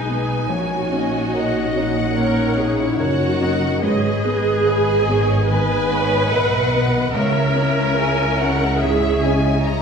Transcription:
Already playing: double bass section B1, grand piano B1 B2 A#3 G#4, cello section B2, french horn section G#3 D#4, viola section D#4, violin section G#4 B4 G#5, clarinet B4
0.09 grand piano B3
0.48 grand piano A#1, double bass section A#1, cello section A#2, french horn section C#4 D#4, viola section F#4, violin section A#4 C#5, clarinet C#5
0.92 grand piano C#4, violin section D#5
1.33 grand piano A#4, clarinet D#5, violin section F#5
1.76 grand piano C#4
2.16 grand piano A#2, viola section A#4, violin section C#5, clarinet C#5
2.57 grand piano C#4, viola section G#4
2.80 viola section E4
2.99 double bass section F#1, cello section F#2, viola section F#4, grand piano A#4, violin section A#4 F#5, clarinet C#5
3.41 grand piano C#4, clarinet D#5
3.82 double bass section G#1, grand piano G#2, cello section G#2, french horn section D#3 B3, viola section G#4, violin section B4 D#5, clarinet C#5
4.23 grand piano B3, clarinet B4
4.65 grand piano B4, violin section B4 D#5 G#5
5.06 grand piano B3, violin section C#5
5.48 grand piano D#3, clarinet G#4, viola section B4, violin section B4 D#5 G#5
5.89 grand piano B3, violin section C#5
6.30 double bass section B1, cello section B2, grand piano A#4, violin section D#5 F#5, clarinet E5
6.74 grand piano B3, clarinet D#5
7.13 double bass section C#2, grand piano C#2, cello section C#3, french horn section G#3 E4, viola section A#4, violin section C#5 E5, clarinet C#5
7.55 grand piano C#4, violin section B4
7.97 grand piano G#4, violin section C#5 G#5, clarinet E5
8.38 grand piano C#4, violin section F#5, clarinet F#5
8.79 viola section G#4, violin section C#5 E5, clarinet E5
8.83 grand piano G#2
9.22 grand piano C#4, clarinet D#5, violin section G#5
9.64 clarinet G#4, grand piano G#4, violin section D#5 A#5

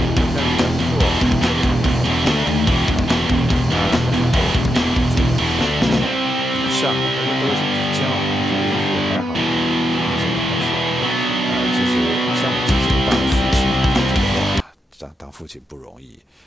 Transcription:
Already playing: fingered electric bass E1, distorted electric guitar E2 B2 E3 B3 E4 G4
0.17 fingered electric bass E1, distorted electric guitar E2 B2, kick, crash
0.38 fingered electric bass E1, distorted electric guitar E2 B2 E3, crash
0.58 fingered electric bass E1, distorted electric guitar E2 B2, snare, crash
0.80 fingered electric bass E1, distorted electric guitar E2 B2, crash
1.00 fingered electric bass E1, distorted electric guitar E2 B2 E3 B3 E4 G4, kick, crash
1.21 fingered electric bass E1, distorted electric guitar E2 B2, kick, crash
1.32 kick
1.41 fingered electric bass E1, distorted electric guitar E2 B2 E3, snare, crash
1.62 fingered electric bass E1, distorted electric guitar E2 B2, kick, crash
1.83 fingered electric bass E1, distorted electric guitar E2 B2, kick, crash
2.04 fingered electric bass E1, distorted electric guitar E2 B2 E3, crash
2.24 fingered electric bass D2, distorted electric guitar D3 A3 D4 A4, snare, crash
2.47 fingered electric bass D#2, distorted electric guitar D3 A3, crash
2.66 fingered electric bass E1, distorted electric guitar E2 B2 E3 B3 E4 G4, kick, crash
2.87 fingered electric bass E1, distorted electric guitar E2 B2, kick, crash
2.99 kick
3.08 fingered electric bass E1, distorted electric guitar E2 B2 E3, snare, crash
3.29 fingered electric bass E1, distorted electric guitar E2 B2, kick, crash
3.50 fingered electric bass E1, distorted electric guitar E2 B2, kick, crash
3.71 fingered electric bass E1, distorted electric guitar E2 B2 E3, crash
3.91 fingered electric bass E1, distorted electric guitar E2 B2, snare, crash
4.13 fingered electric bass E1, distorted electric guitar E2 B2, crash
4.33 fingered electric bass E1, distorted electric guitar E2 B2 E3 B3 E4 G4, kick, crash
4.54 fingered electric bass E1, distorted electric guitar E2 B2, kick, crash
4.65 kick
4.75 fingered electric bass E1, distorted electric guitar E2 B2 E3, snare, crash
4.96 fingered electric bass E1, distorted electric guitar E2 B2, kick, crash
5.17 fingered electric bass E1, distorted electric guitar E2 B2, kick, crash
5.38 fingered electric bass E1, distorted electric guitar E2 B2 E3, crash
5.59 fingered electric bass D2, distorted electric guitar D3 A3 D4 A4, snare
5.81 fingered electric bass B1, distorted electric guitar D3 A3, snare
5.93 snare
6.00 distorted electric guitar C3 G3 C4 E4
6.04 distorted electric guitar C4
6.64 distorted electric guitar C3 G3 C4
7.05 distorted electric guitar C3 G3 C4 E4
7.25 distorted electric guitar C3 G3 C4 E4
7.30 distorted electric guitar C4
7.47 distorted electric guitar G2 D3 G3 B3 D4
8.10 distorted electric guitar G2 D3 G3
8.51 distorted electric guitar G2 D3 G3 B3 D4
8.72 distorted electric guitar G2 D3 G3 B3 D4
9.34 distorted electric guitar E2 B2 E3 G3 B3 E4
9.39 distorted electric guitar E3
9.97 distorted electric guitar E2 B2 E3
10.38 distorted electric guitar E3 G3 B3 E4
10.59 distorted electric guitar E2 B2 E3 G3 B3 E4
11.00 distorted electric guitar B2 F#3 B3 D4
11.04 distorted electric guitar B3
11.63 distorted electric guitar B2 F#3 B3
12.04 distorted electric guitar B2 F#3 B3 D4
12.26 distorted electric guitar B2 F#3 B3 D4
12.68 fingered electric bass C2, distorted electric guitar C3 G3 C4 E4, kick, crash
12.90 fingered electric bass C2, kick
13.11 fingered electric bass C2, snare, crash
13.31 fingered electric bass C2, distorted electric guitar C3 G3 C4, kick
13.52 fingered electric bass C2, kick, crash
13.73 fingered electric bass C2, distorted electric guitar C3 G3 C4 E4
13.84 kick
13.94 fingered electric bass C2, distorted electric guitar C3 G3 C4 E4, snare, crash
14.15 fingered electric bass G1, distorted electric guitar G2 D3 G3 B3 D4, kick, crash
14.37 fingered electric bass G1, crash

